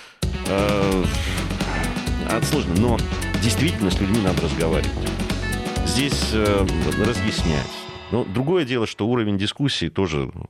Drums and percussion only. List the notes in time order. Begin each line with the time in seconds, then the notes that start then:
0.22 kick, ride, shaker
0.34 high conga
0.46 snare, ride, shaker
0.58 snare, shaker
0.68 snare, ride, high conga, shaker
0.81 snare
0.92 ride, shaker
1.04 kick, high conga, shaker
1.15 kick, ride, shaker
1.38 snare, ride, shaker
1.50 snare, high conga, shaker
1.61 snare, open hi-hat, shaker
1.84 ride, high conga, shaker
1.96 snare, shaker
2.06 kick, ride, shaker
2.19 high conga
2.30 ride, shaker
2.42 snare, low conga, shaker
2.53 snare, ride, high conga, shaker
2.76 ride, shaker
2.88 kick, high conga, shaker
2.99 kick, ride, low conga, shaker
3.12 snare
3.22 ride, shaker
3.34 snare, high conga, shaker
3.45 ride, shaker
3.58 snare
3.68 ride, high conga, shaker
3.81 shaker
3.91 kick, ride, shaker
4.04 high conga
4.14 snare, ride, shaker
4.27 snare, shaker
4.37 snare, ride, high conga, shaker
4.50 snare
4.60 ride, shaker
4.73 kick, high conga, shaker
4.83 kick, ride, shaker
5.07 snare, ride, shaker
5.19 snare, high conga, shaker
5.30 snare, open hi-hat, shaker
5.53 ride, high conga, shaker
5.65 snare, shaker
5.76 kick, ride, shaker
5.88 high conga
5.99 ride, shaker
6.12 snare, low conga, shaker
6.22 snare, ride, high conga, shaker
6.45 ride, shaker
6.58 kick, high conga, shaker
6.69 kick, ride, low conga, shaker
6.81 snare, shaker
6.92 ride, shaker
7.04 snare, high conga, shaker
7.15 ride, shaker
7.28 snare
7.38 kick, crash, high conga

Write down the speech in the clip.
э, а, сложно. Но действительно с людьми надо разговаривать здесь э, разъяснять. Но другое дело, что уровень дискуссии тоже